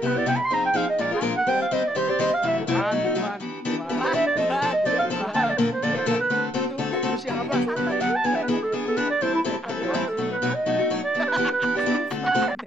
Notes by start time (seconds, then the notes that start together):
0.02 C3 G3 B3 E4 G4 B4
0.15 B3 E4 G4 D5
0.26 C3 G3 B3 E4 G4 G5
0.36 B5
0.45 C6
0.50 F3 C4 D#4 G#4 A#5
0.66 G5
0.74 F3 C4 D#4 G#4 F5
0.90 D#5
0.98 A#2 F3 G#3 D4 F4 A#4 D5
1.11 G#3 D4 F4 G#4 A#4
1.21 A#2 F3 G#3 D4 F4 A#4
1.37 F#5
1.47 D#3 G3 C4 G4 C5 G5
1.62 F5
1.71 D#3 G3 C4 G4 C5 D#5
1.87 D5
1.95 D#3 G3 C4 G4 C5
2.08 C4 G4 C5 D5
2.19 D#3 G3 C4 G4 C5 D#5
2.34 F5
2.42 F#2 C3 E3 A3 E4 F#4
2.47 E5
2.59 A4
2.67 F#2 C3 E3 A3 E4 F#4 C5
2.81 D#5
2.91 B2 F#3 A3 D#4 F#4
3.05 A3 D#4 F#4
3.15 B2 F#3 A3 D#4 F#4
3.40 E3 B3 D4 G4
3.65 E3 B3 D4 G4
3.89 E3 B3 D4 G4
4.03 B3 D4 G4 C5
4.13 E3 B3 D4 G4 E5
4.27 D5
4.37 F3 C4 D#4 A4 D#5
4.51 G4
4.62 F3 C4 D#4 A4 C5
4.73 D#5
4.85 F3 C4 D#4 A4 D5
4.99 C4 D#4 A4 F5
5.10 F3 C4 D#4 A4
5.33 A#2 D3 F3 A#3 D4 A4 A5
5.43 F5
5.50 D5
5.58 A#2 D3 F3 A#3 D4 A4 A#4
5.73 C5
5.82 A#2 D3 F3 A#3 D4 A4 D5
5.95 F3 A#3 D4 A4 C5
6.06 A#2 D3 F3 A#3 D4 A4 A#4
6.21 B4
6.30 D3 A3 C4 F#4 A4
6.54 D3 A3 C4 F#4 A4
6.78 D3 A3 C4 F#4 A4
6.91 C4 F#4 A4
7.03 D3 A3 C4 F#4 A4
7.27 G2 D3 F#3 B3 D4 G4
7.52 G2 D3 F#3 B3 D4 G4
7.66 A#4
7.76 G2 D3 F#3 B3 D4 G4 B4
7.89 F#3 B3 D4 G4 D5
8.00 G2 D3 F#3 B3 D4 G4 F#5
8.16 A5
8.24 E3 B3 D4 G#4 G#5
8.35 E5
8.43 B4
8.48 E3 B3 D4 G#4
8.63 A4
8.72 E3 B3 D4 G#4
8.85 B3 D4 G#4 A4
8.97 E3 B3 D4 G#4 B4
9.11 D5
9.21 A2 E3 G3 C4 E4 A4 C5
9.35 E4
9.44 A2 E3 G3 C4 E4 A4
9.68 A2 E3 G3 C4 E4 A4
9.82 G3 C4 E4 A4 C5
9.93 A2 E3 G3 C4 E4 A4
10.09 A4
10.17 B2 F#3 A3 D#4 F#4
10.32 B4
10.42 B2 F#3 A3 D#4 F#4
10.55 D#5
10.66 B2 F#3 A3 D#4 F#4
10.78 A3 D#4 F#4
10.90 B2 F#3 A3 D#4 F#4
11.04 D5
11.14 E3 B3 D4 G4
11.28 B4
11.37 E3 B3 D4 G4
11.53 B4
11.62 E3 B3 D4 G4
11.75 B3 D4 G4 D5
11.86 E3 B3 D4 G4
12.10 D3 A3 C4 F#4 A4
12.25 F#5
12.34 D3 A3 C4 F#4 A4
12.48 D5